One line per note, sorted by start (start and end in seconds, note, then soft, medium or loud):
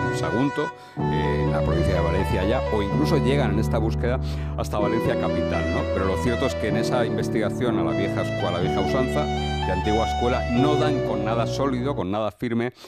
0.00 0.22 B1 soft
0.00 0.22 B2 soft
0.00 0.22 C#3 soft
0.00 0.22 F#3 soft
0.00 0.22 B3 soft
0.00 0.22 D4 soft
0.00 0.69 F#4 medium
0.00 0.69 B4 medium
0.97 2.81 D2 medium
0.97 0.98 D3 soft
0.97 2.81 D3 medium
0.97 2.81 F#3 soft
0.97 2.81 A3 soft
1.01 2.82 F#4 medium
1.01 1.25 A4 medium
1.24 1.48 B4 medium
1.47 1.74 C#5 medium
1.72 1.97 D5 medium
1.96 2.21 B4 medium
2.19 2.43 A4 medium
2.42 2.68 C#5 medium
2.66 3.62 B4 medium
2.90 4.72 D2 medium
2.90 4.73 D2 medium
2.90 4.72 D3 medium
2.90 4.72 A3 soft
2.90 4.73 B3 soft
2.90 4.73 F#4 medium
4.79 6.62 E2 medium
4.79 6.62 E3 medium
4.79 6.62 G3 medium
4.79 6.62 B3 soft
4.79 5.07 B4 medium
4.83 6.63 F#4 medium
5.05 5.31 C#5 medium
5.29 5.55 D5 medium
5.54 5.81 E5 medium
5.79 6.05 C#5 medium
6.03 6.28 B4 medium
6.27 6.51 E5 medium
6.50 7.44 D5 medium
6.69 7.62 A1 medium
6.69 7.62 A2 medium
6.69 7.61 D3 medium
6.69 7.62 F#3 soft
6.69 7.63 A3 soft
6.74 7.64 F#4 medium
7.66 8.58 A1 medium
7.66 8.59 A1 medium
7.66 8.59 A2 medium
7.66 8.58 C#3 medium
7.66 8.58 E3 soft
7.66 8.59 A3 soft
7.70 8.60 E4 medium
7.90 8.13 E5 medium
8.15 8.41 E5 medium
8.40 8.63 G5 medium
8.61 10.46 D2 medium
8.61 10.45 D3 medium
8.61 10.45 F#3 soft
8.61 10.46 A3 soft
8.61 10.46 F#4 medium
8.61 8.90 F#5 medium
8.89 9.14 E5 medium
9.12 9.38 F#5 medium
9.37 9.64 G5 medium
9.62 9.84 A5 medium
9.84 10.34 F#5 medium
10.33 10.58 E5 medium
10.55 12.01 B1 medium
10.55 12.01 B2 medium
10.55 12.01 C#3 medium
10.55 12.01 F#3 soft
10.55 12.01 B3 soft
10.55 12.01 F#4 medium
10.55 10.84 F#5 medium
10.82 11.08 D5 medium
11.07 11.52 C#5 medium